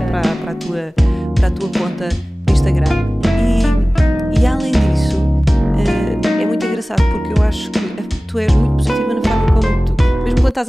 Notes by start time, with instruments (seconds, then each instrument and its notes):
Already playing: upright bass A#1, tine electric piano D#3 G#3 A#3 C#4 F#4, hollow-body jazz guitar F#4
0.23 snare, closed hi-hat
0.61 closed hi-hat
0.97 upright bass D#2, tine electric piano D#3 F#3 A#3 C#4 E4, kick, closed hi-hat
1.06 tine electric piano F4
1.36 kick, closed hi-hat
1.60 closed hi-hat
1.73 snare, closed hi-hat
2.10 upright bass F2, closed hi-hat
2.47 upright bass C#2, tine electric piano D#3 G#3 B3 C#4 F4, kick, closed hi-hat
2.85 upright bass G#1, tine electric piano D#3 G#3 B3 C#4 F4, closed hi-hat
2.91 hollow-body jazz guitar F4
3.23 upright bass F1, tine electric piano F3 G3 A3 C4 E4, snare, closed hi-hat
3.27 hollow-body jazz guitar E4
3.60 hollow-body jazz guitar D4, closed hi-hat
3.95 upright bass E1, tine electric piano E3 F#3 G#3, hollow-body jazz guitar E4, kick, closed hi-hat
4.00 tine electric piano B3 D#4, hollow-body jazz guitar D#4
4.36 kick, closed hi-hat
4.60 closed hi-hat
4.73 upright bass C#2, tine electric piano D#3 G#3 B3 C#4 D#4, snare, closed hi-hat
4.79 tine electric piano F3
5.10 upright bass C#2, closed hi-hat
5.47 upright bass F#1, tine electric piano F#3 G#3 A#3 C#4 D#4, kick, closed hi-hat
5.84 upright bass A#1, tine electric piano F#3 G#3 A#3 C#4 D#4, hollow-body jazz guitar F4, closed hi-hat
6.23 hollow-body jazz guitar D#4, snare, closed hi-hat
6.61 hollow-body jazz guitar F#4, closed hi-hat
6.97 upright bass D#2, tine electric piano F#3 A#3 C#4 D#4 F4, hollow-body jazz guitar A#4, kick, closed hi-hat
7.36 kick, closed hi-hat
7.60 closed hi-hat
7.74 snare, closed hi-hat
8.11 upright bass F2, closed hi-hat
8.47 upright bass C#2, tine electric piano G#3 B3 C#4 D#4 F4, kick, closed hi-hat
8.85 tine electric piano G#3 B3 C#4 D#4 F4, closed hi-hat
8.90 hollow-body jazz guitar B4
9.23 upright bass F1, tine electric piano A3 C4 E4 F4 G4, snare, closed hi-hat
9.27 hollow-body jazz guitar A4
9.48 kick
9.62 hollow-body jazz guitar C5, closed hi-hat
9.98 upright bass E1, tine electric piano G3 B3 D#4 E4 F#4, hollow-body jazz guitar B4, kick, closed hi-hat
10.05 tine electric piano G#3
10.37 kick, closed hi-hat